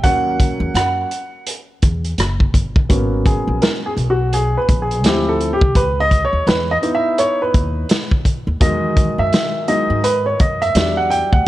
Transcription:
0.03 upright bass D#2, upright piano F#3 A#3 C#4 F#5, kick, closed hi-hat
0.40 kick, closed hi-hat
0.60 upright bass E2
0.74 upright bass F#2, upright piano F#5, cross-stick, closed hi-hat
1.11 closed hi-hat
1.47 closed hi-hat
1.82 upright bass E2, kick, closed hi-hat
2.04 closed hi-hat
2.18 upright bass F#1, cross-stick, closed hi-hat
2.40 kick
2.54 upright bass G1, kick, closed hi-hat
2.76 kick
2.89 upright bass G#1, upright piano F#3 A#3 B3 C#4, kick, closed hi-hat
3.26 upright piano G#4, kick, closed hi-hat
3.47 upright bass A#1
3.62 upright piano A#4, snare, closed hi-hat
3.86 upright piano G#4
3.97 upright bass B1, closed hi-hat
4.10 upright piano F#4
4.33 upright piano G#4, closed hi-hat
4.58 upright piano B4
4.69 upright bass A#1, kick, closed hi-hat
4.82 upright piano G#4
4.91 closed hi-hat
5.04 upright bass D2, upright piano F3 C4 E4 G4, snare, closed hi-hat
5.29 upright piano A4
5.41 closed hi-hat
5.53 upright piano G4
5.61 upright bass C2, kick
5.75 upright bass C#2, upright piano B4, kick, closed hi-hat
6.00 upright piano D#5
6.11 kick, closed hi-hat
6.25 upright piano C#5
6.33 upright bass D#2
6.47 upright bass E2, upright piano B4, snare, closed hi-hat
6.71 upright piano D#5
6.82 upright piano B3 D#4 E4, closed hi-hat
6.95 upright piano E5
7.18 upright piano C#5, closed hi-hat
7.42 upright piano B4
7.54 upright bass D#2, kick, closed hi-hat
7.89 snare, closed hi-hat
8.11 kick
8.25 kick, closed hi-hat
8.47 upright bass D#2
8.60 upright bass E2, upright piano D#3 F#3 G#3 D#5, kick, closed hi-hat
8.97 kick, closed hi-hat
9.18 upright bass F#2, upright piano E5
9.33 snare, closed hi-hat
9.67 upright piano F#3 G#3 D#4 D#5, closed hi-hat
9.90 upright bass G#2
10.04 upright piano B4, closed hi-hat
10.26 upright piano C#5
10.40 upright bass F#2, upright piano D#5, kick, closed hi-hat
10.62 upright piano E5, closed hi-hat
10.75 upright bass E2, upright piano F#3 G3 D4, snare, closed hi-hat
10.97 upright piano F#5
11.10 upright piano G5, closed hi-hat
11.32 upright bass D2, upright piano F#5, kick

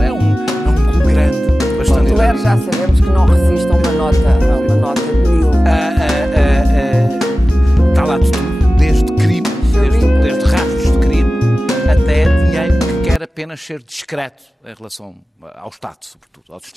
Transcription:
Already playing: tine electric piano A#3 C4 D#4 F#4, alto saxophone F#4
0.20 analog synth bass G#2, closed hi-hat
0.36 closed hi-hat
0.47 snare, clap, closed hi-hat
0.66 analog synth bass A#1
0.76 analog synth bass A#1, alto saxophone G#4, closed hi-hat
0.93 analog synth bass C2, closed hi-hat
1.00 alto saxophone C#5
1.04 analog synth bass C#2, tine electric piano G#3 C4 D#4 F4, alto saxophone C5, closed hi-hat
1.32 closed hi-hat
1.49 analog synth bass C#2, kick, closed hi-hat
1.60 alto saxophone A#4, snare, clap, closed hi-hat
1.78 analog synth bass A#1
1.88 analog synth bass A#1, tine electric piano G#3 C4 C#4 F4, kick, snare, closed hi-hat
2.05 closed hi-hat
2.16 analog synth bass A#1, alto saxophone G#4, closed hi-hat
2.44 analog synth bass A#2, closed hi-hat
2.61 closed hi-hat
2.72 snare, clap, closed hi-hat
2.89 analog synth bass A#1, kick
3.00 analog synth bass C2, alto saxophone G#4, kick, closed hi-hat
3.17 analog synth bass C#2, closed hi-hat
3.28 analog synth bass D#2, tine electric piano F#3 A#3 C#4 F4, alto saxophone C5, kick, closed hi-hat
3.56 closed hi-hat
3.73 analog synth bass C#2, kick, closed hi-hat
3.84 alto saxophone A#4, snare, clap, closed hi-hat
4.01 analog synth bass A#1
4.12 analog synth bass A#1, kick, snare, closed hi-hat
4.29 kick, closed hi-hat
4.39 analog synth bass G#1, tine electric piano A#3 C4 D#4 F#4, alto saxophone C5, closed hi-hat
4.68 analog synth bass G#2, closed hi-hat
4.85 closed hi-hat
4.96 alto saxophone A#4, snare, clap, closed hi-hat
5.14 analog synth bass A#1
5.24 analog synth bass A#1, alto saxophone G#4, closed hi-hat
5.41 analog synth bass C2, alto saxophone F#4, closed hi-hat
5.52 analog synth bass C#2, tine electric piano G#3 C4 D#4 F4, alto saxophone F4, closed hi-hat
5.81 closed hi-hat
5.97 analog synth bass C#2, kick, closed hi-hat
6.09 alto saxophone C5, snare, clap
6.26 analog synth bass A#1
6.36 analog synth bass A#1, tine electric piano G#3 C4 C#4 F4, alto saxophone G#4, kick, closed hi-hat
6.54 alto saxophone F4, closed hi-hat
6.65 analog synth bass A#1, closed hi-hat
6.93 analog synth bass A#2, closed hi-hat
7.10 closed hi-hat
7.21 alto saxophone A#4, snare, clap, closed hi-hat
7.38 analog synth bass A#1
7.49 analog synth bass C2, alto saxophone G#4, kick, closed hi-hat
7.66 analog synth bass C#2, closed hi-hat
7.77 analog synth bass D#2, tine electric piano F#3 A#3 C#4 F4, alto saxophone C5, kick, closed hi-hat
8.05 alto saxophone A#4, closed hi-hat
8.22 analog synth bass C#2, kick, closed hi-hat
8.33 alto saxophone G#4, snare, clap, closed hi-hat
8.50 analog synth bass A#1
8.61 analog synth bass A#1, alto saxophone F#4, kick, closed hi-hat
8.78 kick, closed hi-hat
8.88 analog synth bass G#1, tine electric piano A#3 C4 D#4 F#4, closed hi-hat
9.17 analog synth bass G#2, closed hi-hat
9.33 closed hi-hat
9.45 snare, clap, closed hi-hat
9.62 analog synth bass A#1
9.73 analog synth bass A#1, alto saxophone G#4, closed hi-hat
9.90 analog synth bass C2, closed hi-hat
10.01 analog synth bass C#2, tine electric piano G#3 C4 D#4 F4, alto saxophone C5, closed hi-hat
10.29 closed hi-hat
10.46 analog synth bass C#2, kick, closed hi-hat
10.57 alto saxophone A#4, snare, clap
10.75 analog synth bass A#1
10.84 analog synth bass A#1, tine electric piano G#3 C4 C#4 F4, kick, snare, closed hi-hat
11.02 closed hi-hat
11.13 analog synth bass A#1, alto saxophone G#4, closed hi-hat
11.41 analog synth bass A#2, closed hi-hat
11.57 closed hi-hat
11.68 alto saxophone C5, snare, clap, closed hi-hat
11.86 analog synth bass A#1, kick
11.97 analog synth bass C2, alto saxophone A#4, kick, closed hi-hat
12.14 analog synth bass C#2, closed hi-hat
12.24 analog synth bass D#2, tine electric piano F#3 A#3 C#4 F4, alto saxophone C#5, kick, closed hi-hat
12.53 alto saxophone C5, closed hi-hat
12.70 analog synth bass C#2, kick, closed hi-hat
12.81 alto saxophone A#4, snare, clap, closed hi-hat
12.99 analog synth bass A#1
13.09 analog synth bass A#1, alto saxophone G#4, kick, snare, closed hi-hat

